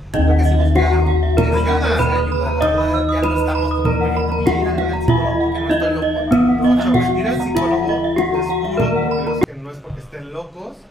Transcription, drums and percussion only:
0.14 kendang low
0.75 kendang high
1.07 kendang slap
1.38 kendang high, kendang low
1.84 kendang slap
1.99 kendang slap, kendang low
2.15 kendang slap
2.46 kendang slap
2.62 kendang low
3.23 kendang high
3.85 kendang low
4.32 kendang slap
4.47 kendang slap, kendang high, kendang low
4.63 kendang slap
4.78 kendang high
4.93 kendang slap
5.08 kendang low
5.71 kendang high
6.02 kendang slap
6.32 kendang high, kendang low
6.79 kendang slap
6.94 kendang slap, kendang low
7.09 kendang slap
7.41 kendang slap
7.57 kendang low
7.87 kendang slap
8.18 kendang slap, kendang high
8.34 kendang slap
8.49 kendang slap
8.65 kendang slap
8.80 kendang low
9.27 kendang slap

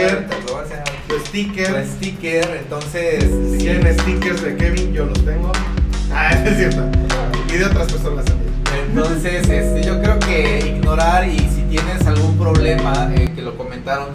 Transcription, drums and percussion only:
0.08 closed hi-hat
0.32 cross-stick
0.48 closed hi-hat
0.86 finger snap, closed hi-hat
1.10 cross-stick
1.25 closed hi-hat
1.65 closed hi-hat
2.03 closed hi-hat
2.42 finger snap, closed hi-hat
2.81 closed hi-hat
3.20 kick, closed hi-hat
3.60 closed hi-hat
3.82 kick
3.98 clap, closed hi-hat
4.22 cross-stick
4.37 closed hi-hat
4.60 kick
4.77 closed hi-hat
5.15 kick, closed hi-hat
5.54 clap, closed hi-hat
5.77 kick
5.93 open hi-hat
6.32 kick, closed hi-hat
6.71 closed hi-hat
6.93 kick
7.10 clap, closed hi-hat
7.34 cross-stick
7.49 closed hi-hat
7.71 kick
7.89 closed hi-hat
8.27 kick, closed hi-hat
8.66 clap, closed hi-hat
9.04 open hi-hat
9.44 kick, closed hi-hat
9.83 closed hi-hat
10.05 kick
10.21 clap, closed hi-hat
10.45 cross-stick
10.61 closed hi-hat
10.83 kick
11.00 closed hi-hat
11.38 kick, closed hi-hat
11.77 clap, closed hi-hat
12.01 kick
12.16 open hi-hat
12.55 kick, closed hi-hat
12.78 cross-stick
12.95 closed hi-hat
13.17 kick

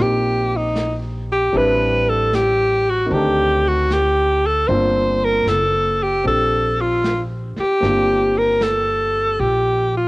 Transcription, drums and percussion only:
0.75 snare, hi-hat pedal
1.55 brush sweep
2.33 snare, hi-hat pedal
3.12 brush sweep
3.90 snare, hi-hat pedal
4.69 brush sweep
5.47 snare, hi-hat pedal
6.26 brush sweep
7.04 snare, hi-hat pedal
7.56 snare
7.83 brush sweep, snare
8.61 snare, hi-hat pedal
9.39 brush sweep

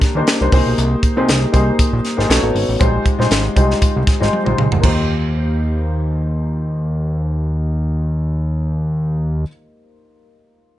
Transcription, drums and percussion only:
0.01 kick, snare, closed hi-hat
0.27 snare, closed hi-hat
0.52 kick, open hi-hat
0.78 closed hi-hat
1.03 kick, closed hi-hat
1.29 snare, closed hi-hat
1.54 kick, closed hi-hat
1.79 kick, closed hi-hat
2.05 snare, closed hi-hat
2.20 snare
2.30 snare, closed hi-hat
2.56 open hi-hat
2.81 kick, closed hi-hat
3.06 kick, closed hi-hat
3.21 snare
3.31 snare, closed hi-hat
3.57 kick, closed hi-hat
3.71 snare
3.82 kick, closed hi-hat
4.07 kick, snare, closed hi-hat
4.22 snare
4.33 high tom
4.46 mid tom
4.58 mid tom
4.72 floor tom
4.84 kick, floor tom, crash

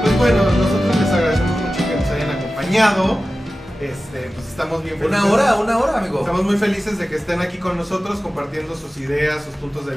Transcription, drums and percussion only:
0.06 snare, ride, tambourine
0.28 kick, ride
0.39 snare
0.49 kick, crash
0.71 ride
0.93 snare, ride, tambourine
1.15 ride
1.27 snare
1.35 kick, ride
1.58 ride
1.78 snare, ride, tambourine
1.99 kick, ride
2.21 ride
2.41 ride
2.62 snare, ride, tambourine
2.83 ride
2.94 snare
3.03 kick, ride
3.25 ride
3.46 snare, ride, tambourine
3.68 kick, ride
3.79 snare
3.89 crash
4.11 ride
4.31 snare, ride, tambourine
4.54 ride
4.75 kick, ride
4.97 ride
5.18 snare, ride, tambourine
5.40 kick, ride
5.53 snare
5.62 kick, snare, ride
5.84 snare, ride
6.05 high tom, ride, tambourine
6.27 high tom, ride
6.48 kick, mid tom, ride
6.60 mid tom
6.70 mid tom, ride
6.81 mid tom
6.90 mid tom, ride, tambourine
7.00 floor tom
7.11 floor tom, ride
7.21 floor tom

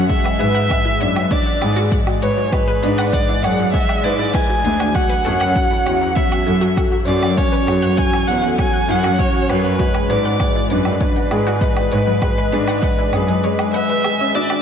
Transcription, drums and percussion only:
0.10 kick, closed hi-hat
0.26 low woodblock
0.41 closed hi-hat
0.70 kick, closed hi-hat, low woodblock
1.01 closed hi-hat
1.16 low woodblock
1.31 kick, closed hi-hat
1.62 closed hi-hat, low woodblock
1.92 kick, closed hi-hat
2.07 low woodblock
2.22 closed hi-hat
2.53 kick, closed hi-hat, low woodblock
2.83 closed hi-hat
2.99 low woodblock
3.13 kick, closed hi-hat
3.44 closed hi-hat, low woodblock
3.59 closed hi-hat
3.74 kick, closed hi-hat
3.89 low woodblock
4.04 closed hi-hat
4.19 closed hi-hat
4.34 kick, closed hi-hat, low woodblock
4.65 closed hi-hat
4.80 low woodblock
4.95 kick, closed hi-hat, low woodblock
5.26 closed hi-hat
5.41 low woodblock
5.56 kick, closed hi-hat
5.87 closed hi-hat, low woodblock
6.16 kick, closed hi-hat
6.32 low woodblock
6.48 closed hi-hat
6.77 kick, closed hi-hat, low woodblock
7.08 closed hi-hat
7.23 low woodblock
7.37 kick, closed hi-hat
7.68 closed hi-hat, low woodblock
7.98 kick, closed hi-hat
8.13 low woodblock
8.29 closed hi-hat
8.44 closed hi-hat
8.59 kick, closed hi-hat, low woodblock
8.89 closed hi-hat
9.04 closed hi-hat, low woodblock
9.19 kick, closed hi-hat
9.50 closed hi-hat, low woodblock
9.80 kick, closed hi-hat
9.95 low woodblock
10.10 closed hi-hat
10.40 kick, closed hi-hat, low woodblock
10.70 closed hi-hat
10.85 low woodblock
11.01 kick, closed hi-hat
11.31 closed hi-hat, low woodblock
11.61 kick, closed hi-hat
11.77 low woodblock
11.92 closed hi-hat
12.22 kick, closed hi-hat, low woodblock
12.53 closed hi-hat
12.68 low woodblock
12.82 kick, closed hi-hat
13.13 closed hi-hat, low woodblock
13.28 closed hi-hat
13.44 closed hi-hat
13.59 low woodblock
13.74 closed hi-hat
13.89 closed hi-hat
14.04 closed hi-hat, low woodblock
14.35 closed hi-hat
14.50 low woodblock

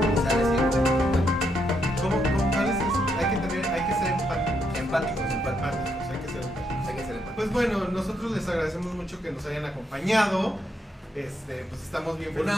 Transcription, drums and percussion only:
0.02 high bongo, low bongo, high conga, high timbale, low timbale, claves, maracas
0.16 high bongo, high conga, maracas
0.30 high bongo, high conga, high timbale, claves, maracas
0.44 high bongo, high conga, maracas
0.58 high bongo, high conga, high timbale, maracas
0.72 high conga, maracas
0.85 high bongo, high conga, high timbale, claves, maracas
0.99 high bongo, high conga, high timbale, maracas
1.13 high bongo, low bongo, high conga, maracas
1.27 high bongo, high timbale, maracas
1.41 high bongo, high conga, high timbale, claves, maracas
1.55 high conga, high timbale, maracas
1.69 high bongo, high conga, high timbale, maracas
1.83 high bongo, high conga, high timbale, claves, maracas
1.97 high bongo, high conga, maracas
2.11 high bongo, high conga, high timbale, maracas
2.25 high bongo, low bongo, high conga, high timbale, low timbale, claves, maracas
2.38 high bongo, high conga, maracas
2.52 high bongo, high conga, high timbale, claves, maracas
2.66 high bongo, high conga, maracas
2.80 high bongo, high conga, high timbale, maracas
2.94 high conga, maracas
3.08 high bongo, high conga, high timbale, claves, maracas
3.22 high bongo, high conga, high timbale, maracas
3.36 high bongo, low bongo, high conga, maracas
3.49 high bongo, high timbale, maracas
3.63 high bongo, high conga, high timbale, claves, maracas
3.77 high conga, high timbale, maracas
3.91 high bongo, high conga, high timbale, maracas
4.05 high bongo, high conga, high timbale, claves, maracas
4.19 high bongo, high conga, maracas
4.33 high bongo, high conga, high timbale, maracas
4.47 high bongo, low bongo, high conga, high timbale, low timbale, claves, maracas
4.61 high bongo, high conga, maracas
4.75 high bongo, high conga, high timbale, claves, maracas
4.89 high bongo, high conga, maracas
5.02 high bongo, high conga, high timbale, maracas
5.17 high bongo, high conga, maracas
5.30 high bongo, high conga, high timbale, claves, maracas
5.44 low bongo, high conga, maracas
5.58 low bongo, high conga, low timbale, maracas
5.72 low bongo, low timbale, maracas
5.86 high bongo, high conga, high timbale, claves, maracas
6.00 high conga, high timbale, maracas
6.14 high bongo, high conga, high timbale, maracas
6.28 high bongo, high conga, high timbale, claves, maracas
6.42 high bongo, high conga, maracas
6.56 high bongo, high conga, high timbale, maracas
6.70 high bongo, low bongo, high conga, high timbale, low timbale, claves, maracas
6.84 high bongo, high conga, maracas
6.98 high bongo, high conga, high timbale, claves, maracas
7.12 high bongo, high conga, maracas
7.26 high bongo, high conga, high timbale, maracas
7.40 high conga, maracas
7.54 high bongo, high conga, high timbale, claves, maracas
7.68 high bongo, high conga, high timbale, maracas
7.82 high bongo, low bongo, high conga, low timbale, maracas
7.96 high bongo, high timbale, maracas
8.10 high bongo, high conga, high timbale, claves, maracas
8.24 high conga, high timbale, maracas
8.38 high bongo, high conga, high timbale, maracas
8.52 high bongo, high conga, high timbale, claves, maracas
8.66 high bongo, high conga, maracas
8.80 high bongo, high conga, high timbale, maracas
8.94 high bongo, low bongo, high conga, high timbale, claves, maracas
9.08 high bongo, high conga, maracas
9.22 high bongo, high conga, high timbale, claves, maracas
9.36 high bongo, high conga, high timbale, maracas
9.50 high bongo, high conga, high timbale, maracas
9.64 high conga, low timbale, maracas
9.78 high bongo, high conga, claves, maracas
9.92 high bongo, high conga, low timbale, maracas
10.06 high bongo, high conga, low timbale, maracas
10.20 low bongo, low timbale, maracas

